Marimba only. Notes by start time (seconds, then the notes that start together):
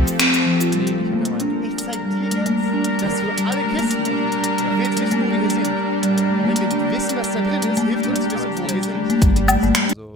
0.19 C4
0.46 F3
0.60 F4
0.72 G3
0.99 A3
1.13 A#3
1.40 D4
2.05 G3
2.32 A3
2.46 A#3
2.73 D4
3.38 G3
3.64 A3
3.79 A#3
4.06 D4
4.71 G3
4.97 A3
5.12 A#3
5.38 D4
6.03 G3
6.30 A3
6.44 A#3
6.71 D4
7.36 G3
7.62 A3
7.77 A#3
8.04 D4
8.69 G3
8.95 A3
9.10 A#3
9.22 G3
9.49 A3
9.63 A#3
9.89 D4